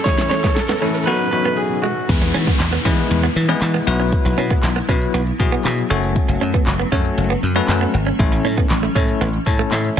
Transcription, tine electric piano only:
0.05 0.53 E3 medium
0.05 0.53 A3 medium
0.05 0.53 C#4 medium
0.05 0.53 E4 medium
0.82 1.07 E3 medium
0.82 1.07 A3 medium
0.82 1.07 C#4 medium
0.82 1.07 E4 medium
1.07 1.28 F#3 medium
1.07 1.28 B3 medium
1.07 1.28 D#4 medium
1.07 1.28 F#4 medium
1.32 1.80 F#3 medium
1.32 1.80 B3 medium
1.32 1.80 D#4 medium
1.32 1.81 F#4 medium
2.09 2.57 G#3 medium
2.09 2.57 B3 medium
2.09 2.57 E4 medium
2.09 2.57 G#4 medium
2.09 2.57 B4 medium
2.85 3.25 G#3 medium
2.85 3.25 B3 medium
2.85 3.25 E4 medium
2.85 3.25 G#4 medium
2.85 3.25 B4 loud
3.48 3.87 G#3 medium
3.48 3.86 B3 medium
3.48 3.86 E4 medium
3.48 3.87 G#4 medium
3.48 3.86 B4 loud
3.87 4.68 F#3 loud
3.87 4.68 B3 medium
3.87 4.68 E4 medium
3.87 4.68 F#4 medium
3.87 4.68 B4 loud
4.88 5.20 F#3 medium
4.88 5.20 B3 medium
4.88 5.20 E4 medium
4.88 5.21 F#4 medium
4.88 5.21 B4 loud
5.39 5.87 F#3 loud
5.39 5.87 B3 medium
5.39 5.87 E4 medium
5.39 5.87 F#4 medium
5.39 5.87 G#4 loud
5.90 6.72 A3 loud
5.90 6.72 C#4 medium
5.90 6.72 F#4 medium
5.90 6.72 A4 medium
5.90 6.72 C#5 loud
6.92 7.32 A3 medium
6.92 7.32 C#4 medium
6.92 7.32 F#4 medium
6.92 7.32 A4 medium
6.92 7.32 C#5 loud
7.55 7.95 A3 loud
7.55 7.95 C#4 medium
7.55 7.95 F#4 medium
7.55 7.95 A4 medium
7.55 7.95 B4 loud
8.19 8.67 A3 medium
8.19 8.67 C#4 medium
8.19 8.67 E4 medium
8.19 8.67 A4 medium
8.19 8.67 C#5 loud
8.95 9.27 A3 medium
8.95 9.27 C#4 medium
8.95 9.27 E4 medium
8.95 9.27 A4 medium
8.95 9.27 C#5 loud
9.46 9.94 A3 medium
9.46 9.94 C#4 medium
9.46 9.94 E4 medium
9.46 9.94 A4 medium
9.46 9.94 C#5 loud
9.46 9.70 A5 medium
9.72 10.00 E5 medium

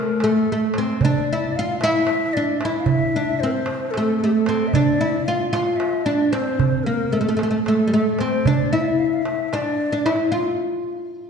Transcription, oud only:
0.00 0.22 A3 medium
0.24 0.50 A3 medium
0.52 0.78 A3 medium
0.78 1.01 C4 medium
1.05 1.30 D4 medium
1.33 1.58 E4 medium
1.59 1.83 F4 medium
1.84 2.36 E4 loud
2.37 2.60 D4 medium
2.65 3.16 E4 medium
3.16 3.42 D4 medium
3.43 3.97 C4 medium
3.97 4.22 A3 medium
4.24 4.47 A3 medium
4.49 4.73 C4 medium
4.75 5.00 D4 medium
5.01 5.28 E4 medium
5.28 5.52 F4 medium
5.53 6.05 F4 medium
6.06 6.31 D4 medium
6.33 6.86 C4 medium
6.86 7.12 A#3 medium
7.13 7.20 A3 medium
7.21 7.27 A3 medium
7.29 7.35 A3 medium
7.37 7.42 A3 medium
7.43 7.49 A3 medium
7.51 7.58 A3 medium
7.68 7.87 A3 medium
7.87 7.93 G3 medium
7.94 8.20 A3 medium
8.20 8.47 C4 medium
8.47 8.72 D4 medium
8.73 9.53 E4 medium
9.53 9.91 D4 medium
9.92 10.05 D4 medium
10.06 10.31 E4 medium
10.32 11.29 F4 medium

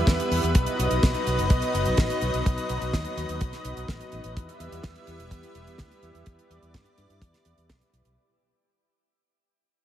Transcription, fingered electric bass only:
0.07 0.18 E2 medium
0.31 0.42 E2 medium
0.43 0.54 E2 medium
0.55 0.66 B1 medium
0.79 0.89 B1 medium
0.91 1.01 B1 medium
1.03 1.13 B1 medium
1.27 1.37 B1 medium
1.39 1.49 F#1 medium
1.50 1.61 B1 loud
1.74 1.85 F#1 medium
1.86 1.97 B1 medium
1.98 2.08 A1 medium
2.22 2.32 B1 medium
2.34 2.44 B1 medium
2.46 2.56 B1 medium
2.70 2.80 B1 medium
2.81 2.92 B1 medium
2.94 3.04 D#2 medium
3.17 3.27 D#2 medium
3.29 3.39 D#2 medium
3.41 3.52 B1 medium
3.65 3.75 B1 medium
3.77 3.87 B1 medium
3.88 3.99 A1 medium
4.12 4.23 A1 medium
4.24 4.35 A1 medium
4.37 4.47 E2 medium
4.60 4.70 E2 medium
4.72 4.82 E2 medium
4.84 4.94 E2 medium
5.07 5.18 E2 medium
5.19 5.30 E1 medium
5.31 5.42 E2 medium
5.55 5.65 E1 medium
5.67 5.77 E2 medium
5.80 5.90 D2 medium
6.03 6.13 E2 medium
6.15 6.25 E2 medium
6.27 6.37 E2 medium
6.50 6.61 E2 medium
6.62 6.73 E2 medium
6.74 6.85 G2 medium
6.98 7.08 G2 medium
7.10 7.20 G2 medium
7.22 7.32 E2 medium
7.46 7.56 E2 medium
7.58 7.68 E2 medium
7.93 8.04 B1 medium
8.05 8.16 B1 medium

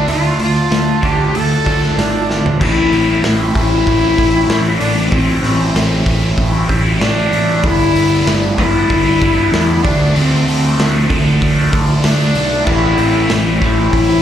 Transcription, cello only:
0.00 0.12 D4 medium
0.10 0.41 F4 loud
0.44 1.06 F4 loud
1.04 1.37 G4 medium
1.35 1.97 A4 loud
1.97 2.56 D4 medium
2.62 3.20 E4 loud
3.57 4.78 E4 loud
4.79 5.09 D4 medium
5.10 5.40 C4 loud
5.41 6.01 C4 medium
7.00 7.65 D4 loud
7.64 8.27 E4 loud
8.58 9.85 E4 loud
9.84 10.18 D4 loud
10.17 10.48 C4 loud
10.48 11.07 C4 medium
12.05 12.66 D4 loud
12.65 13.29 E4 loud
13.61 14.21 E4 loud

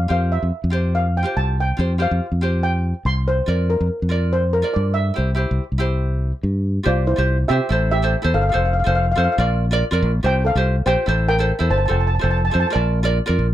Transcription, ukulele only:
0.08 0.47 F4 medium
0.08 0.48 G4 medium
0.08 0.48 C5 medium
0.70 1.04 F4 medium
0.70 1.05 G4 medium
0.70 1.05 C5 medium
1.23 1.56 F4 medium
1.23 1.56 G4 medium
1.23 1.57 C5 medium
1.77 1.91 F4 medium
1.77 1.92 G4 medium
1.77 1.92 C5 medium
1.98 2.25 F4 medium
1.98 2.25 G4 medium
1.98 2.26 C5 medium
2.41 2.93 F4 medium
2.41 2.93 G4 medium
2.41 2.94 C5 medium
3.46 3.85 F4 medium
3.46 3.86 A#4 medium
3.46 3.86 D5 medium
4.09 4.43 F4 medium
4.09 4.43 A#4 medium
4.09 4.44 D5 medium
4.62 4.95 F4 medium
4.62 4.95 A#4 medium
4.62 4.96 D5 medium
5.14 5.29 E4 medium
5.14 5.30 G4 medium
5.14 5.30 C5 medium
5.35 5.62 E4 medium
5.35 5.63 G4 medium
5.35 5.63 C5 medium
5.78 6.30 E4 medium
5.78 6.31 G4 medium
5.78 6.31 C5 medium
6.83 7.04 F4 medium
6.83 7.04 G4 medium
6.83 7.05 C5 medium
7.16 7.36 F4 medium
7.16 7.37 G4 medium
7.16 7.37 C5 medium
7.49 7.70 F4 medium
7.49 7.69 G4 medium
7.49 7.71 C5 medium
7.69 7.95 E4 medium
7.69 7.96 A4 medium
7.69 7.97 C5 medium
8.02 8.14 E4 medium
8.02 8.15 A4 medium
8.02 8.15 C5 medium
8.22 8.41 E4 medium
8.22 8.42 A4 medium
8.22 8.43 C5 medium
8.52 8.72 F4 medium
8.52 8.72 A4 medium
8.52 8.73 C5 medium
8.84 9.04 F4 medium
8.84 9.05 A4 medium
8.84 9.05 C5 medium
9.16 9.37 F4 medium
9.16 9.38 A4 medium
9.16 9.39 C5 medium
9.38 9.64 F4 medium
9.38 9.64 A#4 medium
9.38 9.65 D5 medium
9.71 9.83 F4 medium
9.71 9.83 A#4 medium
9.71 9.84 D5 loud
9.91 10.10 F4 medium
9.91 10.11 A#4 medium
9.91 10.11 D5 medium
10.23 10.42 F4 medium
10.23 10.42 G4 medium
10.23 10.42 C5 medium
10.56 10.74 F4 medium
10.56 10.74 G4 medium
10.56 10.75 C5 medium
10.86 11.07 F4 medium
10.86 11.06 G4 medium
10.86 11.08 C5 medium
11.06 11.32 E4 medium
11.06 11.32 A4 medium
11.06 11.33 C5 loud
11.39 11.51 E4 medium
11.39 11.51 A4 medium
11.39 11.52 C5 medium
11.59 11.78 E4 medium
11.59 11.79 A4 medium
11.59 11.79 C5 medium
11.88 12.08 F4 medium
11.88 12.09 A4 medium
11.88 12.09 C5 medium
12.19 12.40 F4 medium
12.19 12.41 A4 medium
12.19 12.41 C5 medium
12.51 12.69 F4 medium
12.51 12.71 A4 medium
12.51 12.75 C5 medium
12.70 12.98 F4 medium
12.70 12.99 A#4 medium
12.70 12.99 D5 medium
13.03 13.17 F4 medium
13.03 13.17 A#4 medium
13.03 13.18 D5 loud
13.26 13.46 F4 medium
13.26 13.46 A#4 medium
13.26 13.46 D5 medium

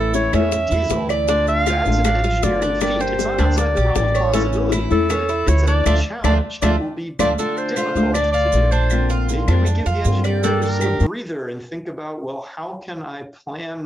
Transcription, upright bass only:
0.00 0.28 A1 medium
0.33 0.69 E2 medium
0.71 0.89 E2 medium
0.90 1.80 D2 medium
1.86 2.39 A1 medium
2.43 3.33 G1 medium
3.39 3.74 D2 medium
3.77 3.94 A#1 medium
3.96 4.85 A1 medium
4.91 5.44 E2 medium
5.48 5.83 D2 medium
5.86 6.00 D2 medium
6.24 6.38 D2 medium
6.62 6.77 D2 medium
7.19 7.34 D2 medium
7.95 8.49 D2 medium
8.53 9.42 A#1 medium
9.48 9.83 F2 medium
9.86 10.04 F2 medium
10.05 10.94 G2 medium
11.01 11.07 G2 medium

